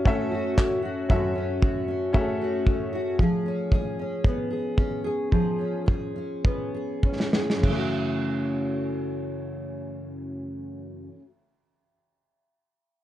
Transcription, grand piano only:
0.00 0.05 C#4 medium
0.00 0.06 F#4 medium
0.00 0.06 A4 medium
0.00 0.07 E5 medium
0.05 0.70 C#4 medium
0.05 0.70 F#4 medium
0.05 0.71 A4 medium
0.05 0.71 E5 loud
1.09 1.74 C#4 medium
1.09 1.75 F#4 medium
1.09 1.75 A4 medium
1.09 1.75 E5 medium
2.13 2.78 C#4 medium
2.13 2.79 F#4 medium
2.13 2.21 G#4 medium
2.13 2.79 E5 medium
2.20 2.82 A4 medium

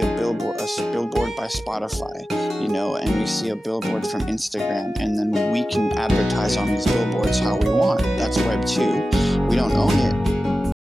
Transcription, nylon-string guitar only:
0.01 0.38 F3 medium
0.01 0.40 C#4 medium
0.01 0.41 D#4 medium
0.01 0.41 G#4 medium
0.40 0.70 F3 soft
0.40 0.72 C#4 medium
0.77 0.96 F3 medium
0.77 0.97 C#4 medium
0.77 0.98 D#4 medium
0.77 0.98 G#4 medium
0.99 1.18 C#4 soft
1.16 1.47 F3 medium
1.16 1.48 C#4 medium
1.72 1.91 F3 soft
1.72 1.94 C#4 soft
1.92 2.23 F3 medium
1.92 2.24 C#4 medium
2.30 2.66 F3 medium
2.30 2.69 C#4 medium
2.30 2.69 D#4 medium
2.30 2.69 G#4 medium
2.67 2.86 F3 medium
2.67 2.88 C#4 medium
2.87 3.06 F3 soft
2.87 3.07 C#4 soft
3.06 3.43 D#3 medium
3.06 3.45 F#3 medium
3.06 3.45 A#3 medium
3.06 3.45 C#4 medium
3.06 3.46 F#4 medium
3.44 3.75 D#3 soft
3.44 3.76 F#3 soft
3.82 4.00 D#3 medium
3.82 4.02 F#3 medium
3.82 4.02 A#3 medium
3.82 4.02 C#4 medium
3.82 4.02 F#4 medium
4.01 4.18 D#3 soft
4.01 4.21 F#3 soft
4.19 4.50 D#3 soft
4.19 4.52 F#3 medium
4.57 4.75 C#4 medium
4.57 4.77 F4 medium
4.57 4.78 G#4 medium
4.57 4.78 D#5 medium
4.96 5.27 C#4 medium
4.96 5.28 F4 medium
5.33 5.69 C#4 medium
5.33 5.72 F4 medium
5.33 5.73 G#4 medium
5.33 5.73 D#5 medium
5.71 5.89 C#4 medium
5.71 5.92 F4 medium
5.90 6.09 C#4 soft
5.90 6.10 F4 medium
6.09 6.47 B2 medium
6.09 6.46 F#3 medium
6.09 6.47 B3 medium
6.09 6.48 D#4 medium
6.09 6.48 F#4 medium
6.47 6.66 F#3 medium
6.47 6.67 B3 medium
6.47 6.67 D#4 medium
6.47 6.65 F#4 medium
6.67 6.85 B3 soft
6.67 6.85 D#4 medium
6.67 6.86 F#4 medium
6.85 7.23 B2 medium
6.85 7.22 F#3 medium
6.85 7.23 B3 medium
6.85 7.24 D#4 medium
6.85 7.24 F#4 medium
7.23 7.42 F#3 medium
7.23 7.43 B3 medium
7.23 7.43 D#4 medium
7.23 7.40 F#4 medium
7.42 7.97 B3 soft
7.42 7.99 D#4 soft
7.42 7.99 F#4 medium
7.98 8.18 F#3 medium
7.98 8.18 B3 medium
7.98 8.18 D#4 medium
7.98 8.16 F#4 medium
8.17 8.36 B3 soft
8.17 8.37 D#4 soft
8.17 8.37 F#4 medium
8.36 8.75 B2 medium
8.36 8.73 F#3 medium
8.36 8.74 B3 medium
8.36 8.76 D#4 medium
8.36 8.76 F#4 medium
8.74 8.94 F#3 medium
8.74 8.94 B3 medium
8.74 8.94 D#4 medium
8.74 8.92 F#4 medium
8.93 9.13 B3 soft
8.93 9.13 D#4 soft
8.93 9.12 F#4 soft
9.12 9.50 F#2 medium
9.12 9.50 C#3 medium
9.12 9.48 F#3 medium
9.12 9.50 A#3 medium
9.12 9.51 C#4 medium
9.12 9.51 G#4 medium
9.50 9.69 F#3 medium
9.50 9.70 A#3 medium
9.50 9.69 C#4 medium
9.50 9.68 G#4 medium
9.69 9.87 F#3 medium
9.69 9.88 A#3 medium
9.69 9.88 C#4 medium
9.69 9.88 G#4 medium
9.88 10.26 F#2 medium
9.88 10.26 C#3 medium
9.88 10.23 F#3 medium
9.88 10.24 A#3 loud
9.88 10.25 C#4 medium
9.88 10.27 G#4 medium
10.24 10.44 F#3 medium
10.24 10.45 A#3 medium
10.24 10.44 C#4 medium
10.24 10.43 G#4 medium
10.44 10.72 F#3 soft
10.44 10.72 A#3 soft
10.44 10.72 C#4 medium
10.44 10.72 G#4 medium

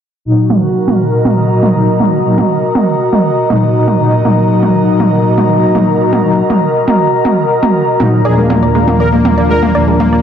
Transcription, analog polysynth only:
0.25 1.72 A#2 medium
0.25 1.72 F#3 medium
0.25 1.72 D#4 medium
1.75 2.22 A#2 medium
1.75 2.22 F#3 medium
1.75 2.22 D#4 medium
2.25 2.42 A#2 medium
2.25 2.42 F#3 medium
2.25 2.42 D#4 medium
3.50 3.97 A#2 medium
3.50 3.97 F#3 medium
3.50 3.97 D#4 loud
4.00 4.22 A#2 medium
4.00 4.22 F#3 medium
4.00 4.22 D#4 loud
4.25 5.72 A#2 medium
4.25 5.72 F#3 medium
4.25 5.72 D#4 medium
5.75 6.22 A#2 medium
5.75 6.22 F#3 medium
5.75 6.22 D#4 medium
6.25 6.42 A#2 medium
6.25 6.42 F#3 medium
6.25 6.42 D#4 medium
8.00 8.22 A#2 medium
8.00 8.22 F#3 medium
8.00 8.22 D#4 loud
8.25 9.72 D#2 medium
8.25 9.72 A#2 medium
8.25 9.72 F3 medium
8.25 9.72 D4 medium
9.75 10.22 D#2 medium
9.75 10.22 A#2 medium
9.75 10.22 F3 medium
9.75 10.22 D4 medium

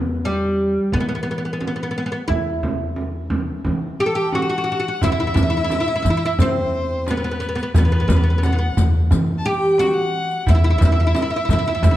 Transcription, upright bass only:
0.00 0.77 E2 medium
0.93 2.13 E3 medium
2.30 3.50 E2 medium
3.67 4.87 E3 medium
5.03 5.33 E2 medium
5.37 5.67 E2 medium
6.05 6.35 E3 medium
6.39 7.59 E2 medium
7.75 8.05 E2 medium
8.09 8.69 E2 medium
8.77 9.07 E2 medium
9.12 10.32 E3 medium
10.48 10.78 E2 medium
10.82 11.12 E2 medium
11.49 11.79 E3 medium
11.83 11.96 E2 medium

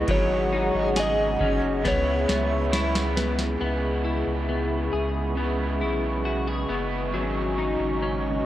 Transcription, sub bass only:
0.08 0.71 G#1 loud
0.74 1.37 G#1 medium
1.40 1.86 F#1 medium
1.85 2.26 C#2 loud
2.29 3.57 C#2 medium
3.61 4.24 C#2 loud
4.27 4.90 C#2 medium
4.93 5.83 C#2 medium
5.81 6.65 B1 medium
6.69 7.15 F#1 medium
7.13 7.76 G#1 loud
7.80 8.43 G#1 medium

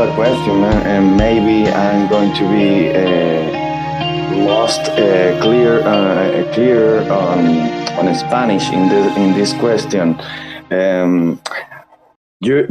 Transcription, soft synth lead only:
0.00 0.75 A#5 loud
0.73 2.60 G#5 loud
2.60 3.55 C#5 loud
3.54 4.03 G#5 loud
4.01 4.51 F5 loud
4.50 5.96 D#5 loud
5.95 6.43 C#5 medium
6.44 6.95 D5 loud
6.93 7.96 F5 loud
7.95 8.48 G5 loud
8.46 10.04 G#5 loud

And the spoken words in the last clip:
a question, man, and maybe I'm going to be uh, most uh, clear, uh, clearer on on Spanish in this in this question. Um, you